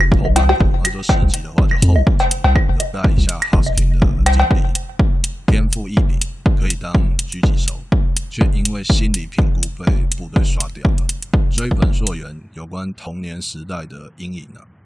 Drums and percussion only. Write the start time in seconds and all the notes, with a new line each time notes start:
0.01 claves
0.12 kick
0.25 low woodblock
0.36 closed hi-hat, cowbell
0.49 cowbell
0.60 kick
0.85 closed hi-hat, claves
1.09 kick, cowbell, low woodblock
1.34 closed hi-hat
1.58 kick
1.71 claves
1.82 closed hi-hat
1.96 low woodblock
2.07 kick
2.20 cowbell
2.31 closed hi-hat
2.44 cowbell
2.56 kick, claves
2.80 closed hi-hat, low woodblock
3.04 kick
3.29 closed hi-hat
3.42 closed hi-hat, claves
3.53 kick
3.66 low woodblock
3.78 closed hi-hat
4.02 kick
4.26 closed hi-hat, cowbell, claves
4.40 cowbell
4.51 kick
4.75 closed hi-hat
4.99 kick
5.24 closed hi-hat
5.48 kick
5.73 closed hi-hat
5.97 kick
6.21 closed hi-hat
6.46 kick
6.70 closed hi-hat
6.95 kick
7.19 closed hi-hat
7.32 closed hi-hat
7.43 kick
7.68 closed hi-hat
7.92 kick
8.17 closed hi-hat
8.41 kick
8.65 closed hi-hat
8.90 kick
9.14 closed hi-hat
9.38 kick
9.63 closed hi-hat
9.87 kick
10.12 closed hi-hat
10.36 kick
10.60 closed hi-hat
10.85 kick
10.98 closed hi-hat
11.09 closed hi-hat
11.22 closed hi-hat
11.34 kick
11.58 closed hi-hat
11.71 kick
11.82 kick
12.07 closed hi-hat